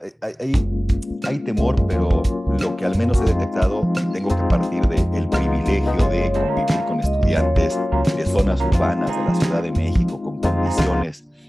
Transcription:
0.54 0.98 F#1 medium
0.54 1.52 G#3 medium
0.54 1.52 A#3 medium
0.54 1.52 C#4 medium
0.54 1.53 F4 medium
0.54 kick medium
0.54 closed hi-hat medium
0.89 kick medium
0.89 closed hi-hat soft
1.10 muted fingered electric bass stroke soft
1.22 cross-stick medium
1.22 closed hi-hat medium
1.57 1.74 C#2 medium
1.57 1.91 G#3 medium
1.57 1.90 A#3 medium
1.57 1.91 C#4 medium
1.57 1.91 F4 medium
1.57 closed hi-hat medium
1.77 1.88 F#2 medium
1.77 kick medium
1.90 2.18 D#2 medium
1.90 1.99 F3 medium
1.90 3.05 A#3 medium
1.90 3.05 C#4 medium
1.90 3.06 F4 medium
1.90 closed hi-hat medium
1.97 3.08 F#3 medium
2.11 kick medium
2.24 kick medium
2.24 closed hi-hat medium
2.46 2.57 C#2 medium
2.59 cross-stick medium
2.59 closed hi-hat medium
2.82 cross-stick soft
2.93 3.21 F#2 medium
2.93 closed hi-hat medium
3.13 3.26 F#3 medium
3.13 3.26 A#3 medium
3.13 3.27 C#4 medium
3.13 3.27 F#4 medium
3.13 kick medium
3.27 3.43 F2 medium
3.27 4.25 G#3 medium
3.27 4.25 C4 medium
3.27 4.25 D#4 medium
3.27 4.25 F4 medium
3.27 kick medium
3.27 closed hi-hat medium
3.61 muted fingered electric bass stroke soft
3.61 kick medium
3.61 closed hi-hat soft
3.83 4.09 F3 medium
3.95 cross-stick medium
3.95 closed hi-hat medium
4.29 4.46 F2 medium
4.29 5.31 G#3 medium
4.29 5.32 C4 medium
4.29 5.32 D#4 medium
4.29 5.32 F4 medium
4.29 closed hi-hat medium
4.50 4.61 F3 medium
4.50 kick medium
4.50 cross-stick soft
4.63 closed hi-hat medium
4.84 kick medium
4.97 5.25 F2 medium
4.97 kick medium
4.97 closed hi-hat medium
5.32 5.59 C#2 medium
5.32 5.83 G#3 medium
5.32 5.83 B3 medium
5.32 5.83 D#4 medium
5.32 5.83 F4 medium
5.32 cross-stick medium
5.32 closed hi-hat medium
5.66 5.93 C#2 medium
5.66 closed hi-hat medium
5.86 5.99 G#3 medium
5.86 5.99 B3 medium
5.86 6.00 D#4 medium
5.86 6.00 G#4 medium
5.99 6.43 F#1 medium
5.99 7.30 G#3 medium
5.99 7.30 A#3 medium
5.99 7.30 C#4 medium
5.99 7.31 F4 medium
5.99 6.57 C#5 medium
5.99 kick loud
5.99 closed hi-hat medium
6.34 6.48 G3 medium
6.34 6.48 C4 medium
6.34 6.49 E4 medium
6.34 6.49 A4 medium
6.34 closed hi-hat soft
6.48 6.66 G#3 medium
6.48 6.67 C#4 medium
6.48 6.67 F4 medium
6.48 6.67 A#4 medium
6.57 7.05 F5 medium
6.57 muted fingered electric bass stroke soft
6.68 6.92 G#3 medium
6.68 6.92 C#4 medium
6.68 6.92 F4 medium
6.68 6.92 A#4 medium
6.68 snare loud
6.68 closed hi-hat medium
7.02 7.19 C#2 medium
7.02 7.39 D#5 medium
7.02 closed hi-hat medium
7.23 7.34 F#2 medium
7.23 kick medium
7.36 7.64 D#2 medium
7.36 7.69 F#3 medium
7.36 7.69 A#3 medium
7.36 7.69 C#4 medium
7.36 7.70 F4 medium
7.36 closed hi-hat medium
7.40 8.36 C#5 medium
7.56 kick medium
7.70 8.68 F#3 medium
7.70 8.68 A#3 medium
7.70 8.68 C#4 medium
7.70 8.69 F4 medium
7.70 closed hi-hat medium
7.92 8.02 C#2 medium
7.92 8.01 F#3 soft
7.92 8.01 C#4 soft
7.92 8.00 F4 medium
7.92 8.00 A#4 medium
8.05 snare loud
8.05 closed hi-hat medium
8.25 8.36 F#2 medium
8.25 snare soft
8.25 closed hi-hat soft
8.39 8.66 C2 medium
8.39 kick medium
8.39 closed hi-hat medium
8.60 8.69 F#3 soft
8.60 8.69 C#4 soft
8.60 8.69 F4 medium
8.60 8.68 A#4 medium
8.60 closed hi-hat soft
8.72 8.89 F2 medium
8.72 8.81 F#3 medium
8.72 10.03 C4 medium
8.72 10.03 D#4 medium
8.72 10.03 F4 medium
8.72 kick loud
8.72 closed hi-hat medium
8.80 10.06 G#3 medium
9.07 9.39 G#3 medium
9.07 9.39 C4 medium
9.07 9.40 D#4 medium
9.07 9.40 G#4 medium
9.07 muted fingered electric bass stroke soft
9.07 closed hi-hat soft
9.28 9.55 F3 medium
9.40 9.59 G#3 medium
9.40 9.59 C4 medium
9.40 9.59 D#4 medium
9.40 9.59 G#4 medium
9.40 snare loud
9.40 closed hi-hat medium
9.75 9.92 F2 medium
9.75 closed hi-hat medium
9.96 10.07 F3 medium
9.96 kick medium
10.08 closed hi-hat medium
10.43 10.70 F2 medium
10.43 10.76 G#3 medium
10.43 10.77 C4 medium
10.43 10.77 D#4 medium
10.43 10.78 F4 medium
10.43 closed hi-hat medium
10.66 10.74 G#3 soft
10.66 10.74 C4 soft
10.66 10.74 D#4 medium
10.66 10.74 G#4 medium
10.77 11.04 C#2 medium
10.77 11.04 G#3 medium
10.77 11.04 B3 medium
10.77 11.04 D#4 medium
10.77 11.04 F4 loud
10.77 snare loud
10.77 closed hi-hat medium

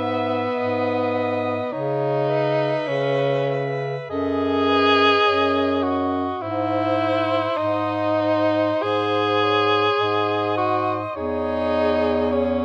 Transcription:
0.00 0.45 G#2 medium
0.00 1.71 B3 medium
0.00 0.59 E5 medium
0.00 1.12 E5 medium
0.57 1.58 G#2 medium
0.57 1.73 D#5 medium
1.14 1.70 E5 soft
1.72 2.74 C#3 medium
1.72 2.89 D#4 medium
1.72 2.30 C#5 medium
2.29 4.10 B4 medium
2.29 3.47 E5 medium
2.88 3.96 C#3 medium
2.88 3.81 C#4 medium
3.49 4.09 E5 soft
4.10 5.12 F#2 medium
4.10 5.84 G#4 loud
4.10 4.70 A4 medium
4.10 4.67 D#5 medium
4.68 5.28 B4 medium
4.68 5.82 D#5 medium
5.26 6.28 F#2 medium
5.26 6.15 C#5 medium
5.83 6.43 F#4 medium
5.83 6.40 D#5 medium
6.41 7.43 G#2 medium
6.41 7.59 E4 medium
6.41 7.58 C5 medium
6.99 8.18 C5 medium
7.57 8.69 G#2 medium
7.57 8.84 D#4 loud
7.57 8.20 D#5 medium
8.19 9.40 C5 medium
8.19 8.83 C5 medium
8.82 9.86 G#2 medium
8.82 10.57 G#4 loud
8.82 9.45 C5 medium
9.42 10.56 C5 medium
9.42 10.02 C#5 medium
10.00 11.03 G#2 medium
10.00 11.16 D#5 medium
10.57 10.95 F#4 medium
10.57 11.15 C5 soft
11.15 12.64 E2 medium
11.15 12.34 D#4 loud
11.15 12.64 G#4 medium
11.15 12.28 C#5 medium
12.32 12.64 C#4 medium
12.32 12.64 C#5 medium

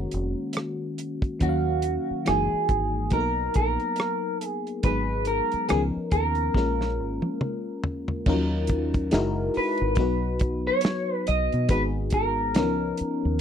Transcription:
0.00 1.03 D#3 medium
0.00 1.03 G#3 medium
0.00 1.04 A#3 medium
0.00 1.04 C#4 medium
0.00 1.04 F#4 medium
0.00 0.94 A#4 medium
0.11 0.33 F1 medium
0.11 closed hi-hat medium
0.53 cross-stick medium
0.53 closed hi-hat medium
0.98 closed hi-hat medium
1.22 kick medium
1.22 closed hi-hat soft
1.39 1.97 D#2 medium
1.39 2.26 D#3 medium
1.39 2.26 F#3 medium
1.39 2.26 A#3 medium
1.39 2.27 C#4 medium
1.39 1.49 D#4 soft
1.39 2.30 F#4 medium
1.39 kick medium
1.39 closed hi-hat medium
1.49 2.31 F5 medium
1.82 closed hi-hat medium
2.11 muted fingered electric bass stroke soft
2.25 2.48 F#1 medium
2.25 2.97 E3 medium
2.25 2.98 G#3 medium
2.25 2.98 A#3 medium
2.25 2.98 D#4 medium
2.25 2.99 F#4 medium
2.25 3.13 G#4 medium
2.25 cross-stick medium
2.25 closed hi-hat medium
2.69 3.13 G#1 medium
2.69 kick medium
2.69 closed hi-hat medium
3.10 3.48 B1 medium
3.10 4.45 F#3 medium
3.10 4.45 A#3 medium
3.10 4.46 B3 medium
3.10 4.46 D#4 medium
3.10 3.20 A4 medium
3.10 3.55 A#4 loud
3.10 kick medium
3.10 closed hi-hat medium
3.20 4.50 A#4 medium
3.54 3.76 A#1 medium
3.54 4.46 A#4 medium
3.54 kick medium
3.54 closed hi-hat medium
3.80 closed hi-hat soft
3.96 cross-stick medium
3.96 closed hi-hat medium
4.41 closed hi-hat medium
4.46 4.84 G#4 medium
4.67 closed hi-hat soft
4.83 5.40 G#1 medium
4.83 5.69 F#3 medium
4.83 5.69 G#3 medium
4.83 5.68 B3 medium
4.83 5.70 D#4 medium
4.83 5.71 G#4 medium
4.83 5.27 B4 loud
4.83 kick medium
4.83 closed hi-hat medium
5.25 5.69 A#4 medium
5.25 closed hi-hat medium
5.52 muted fingered electric bass stroke soft
5.52 closed hi-hat soft
5.69 5.91 C#2 medium
5.69 5.76 D#3 medium
5.69 6.40 B3 medium
5.69 6.41 C#4 medium
5.69 6.41 D#4 medium
5.69 5.81 G#4 medium
5.69 6.42 A#4 medium
5.69 cross-stick loud
5.69 closed hi-hat medium
5.75 6.43 F3 medium
5.97 muted fingered electric bass stroke soft
6.11 6.48 D#2 medium
6.11 7.80 A#4 medium
6.11 kick medium
6.11 closed hi-hat medium
6.35 closed hi-hat soft
6.54 7.00 A#1 medium
6.54 7.89 G#3 medium
6.54 7.89 A#3 medium
6.54 7.90 C#4 medium
6.54 7.90 F4 medium
6.54 7.90 A#4 medium
6.54 kick medium
6.54 snare soft
6.81 snare soft
7.00 7.19 G#1 medium
7.22 high tom soft
7.41 mid tom medium
7.84 floor tom medium
8.08 floor tom medium
8.26 9.15 D#2 loud
8.26 8.34 F3 medium
8.26 9.12 C#4 medium
8.26 9.11 D#4 medium
8.26 9.13 F4 medium
8.26 9.13 A#4 medium
8.26 kick medium
8.26 crash medium
8.33 9.15 F#3 medium
8.67 kick loud
8.67 closed hi-hat medium
8.94 kick medium
8.94 closed hi-hat soft
9.11 9.48 F#1 medium
9.11 9.83 G#3 medium
9.11 9.83 D#4 medium
9.11 9.84 E4 medium
9.11 9.84 F#4 medium
9.11 9.84 A#4 medium
9.11 snare loud
9.11 closed hi-hat medium
9.54 10.67 B4 medium
9.54 muted fingered electric bass stroke soft
9.54 open hi-hat soft
9.78 9.98 G#1 medium
9.78 closed hi-hat soft
9.95 10.69 B1 medium
9.95 11.31 F#3 medium
9.95 11.32 B3 medium
9.95 11.32 D#4 medium
9.95 kick loud
9.95 closed hi-hat medium
10.00 11.33 F#4 medium
10.00 11.33 B4 medium
10.39 kick medium
10.39 closed hi-hat medium
10.67 11.14 C#5 medium
10.81 snare loud
10.81 closed hi-hat medium
11.14 11.27 B4 medium
11.27 11.48 B1 medium
11.27 11.70 D#5 loud
11.27 closed hi-hat medium
11.52 11.68 B2 medium
11.52 closed hi-hat soft
11.68 12.58 G#1 loud
11.68 12.55 G#3 medium
11.68 12.54 B3 medium
11.68 12.55 D#4 medium
11.68 12.56 F#4 medium
11.68 12.56 G#4 medium
11.68 11.82 B4 loud
11.68 kick loud
11.68 closed hi-hat medium
12.10 13.41 A#4 medium
12.10 kick loud
12.10 closed hi-hat medium
12.55 12.92 C#2 loud
12.55 12.63 D#3 medium
12.55 13.26 B3 medium
12.55 13.27 C#4 medium
12.55 13.27 D#4 medium
12.55 13.28 A#4 medium
12.55 snare loud
12.55 closed hi-hat medium
12.61 13.29 F3 medium
12.97 muted fingered electric bass stroke soft
12.97 closed hi-hat medium
13.25 13.39 D#2 medium

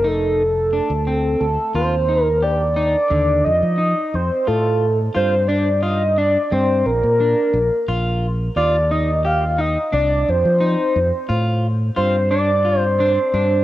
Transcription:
0.04 0.80 F1 medium
0.04 0.42 D#4 medium
0.04 1.40 A4 medium
0.73 0.92 D4 medium
0.90 1.35 D2 medium
1.07 1.45 C4 medium
1.40 1.56 D2 medium
1.40 1.73 A4 medium
1.74 2.95 D#2 medium
1.74 1.94 F4 medium
1.74 2.24 C5 loud
2.09 2.28 D#4 medium
2.24 2.45 A#4 loud
2.43 2.62 G4 medium
2.43 2.76 D5 loud
2.76 2.96 D#4 medium
2.76 3.46 D5 loud
3.10 3.41 D#2 medium
3.10 3.48 D3 medium
3.44 3.61 F2 medium
3.44 4.17 D#5 loud
3.63 3.93 F3 medium
3.78 4.16 D#4 medium
4.14 4.29 F2 medium
4.14 4.49 C5 medium
4.47 5.08 A2 medium
4.47 4.85 F4 medium
4.47 4.99 A4 loud
5.14 6.36 G2 medium
5.14 5.34 F4 medium
5.14 5.49 C5 loud
5.48 5.68 D4 medium
5.48 5.83 D5 medium
5.82 6.02 F4 medium
5.82 6.19 D#5 medium
6.17 6.37 D4 medium
6.17 6.55 D5 loud
6.52 6.82 G2 medium
6.52 6.90 C4 medium
6.52 6.87 C5 medium
6.86 7.01 A#1 medium
6.86 8.23 A#4 loud
7.03 7.33 A#2 medium
7.20 7.58 D4 medium
7.53 7.69 A#1 medium
7.88 8.48 A#1 medium
7.88 8.26 F4 medium
8.56 9.76 D#2 medium
8.56 8.76 F4 medium
8.56 8.93 D5 loud
8.91 9.10 D#4 medium
8.91 9.28 D#5 medium
9.25 9.44 G4 medium
9.25 9.62 F5 loud
9.58 9.77 D#4 medium
9.58 9.93 D#5 loud
9.92 10.23 C2 medium
9.92 10.30 D4 medium
9.92 10.31 D5 loud
10.29 10.43 F2 medium
10.29 11.65 C5 loud
10.45 10.75 F3 medium
10.61 10.98 D#4 medium
10.96 11.10 F2 medium
11.29 11.89 A2 loud
11.29 11.66 F4 medium
11.96 13.17 G2 medium
11.96 12.15 F4 medium
11.96 12.29 C5 loud
12.31 12.50 D4 medium
12.31 12.80 D5 loud
12.65 12.84 F4 medium
12.80 12.99 C5 loud
12.99 13.19 D4 medium
12.99 13.63 C5 loud
13.34 13.63 G2 medium
13.34 13.63 D4 medium

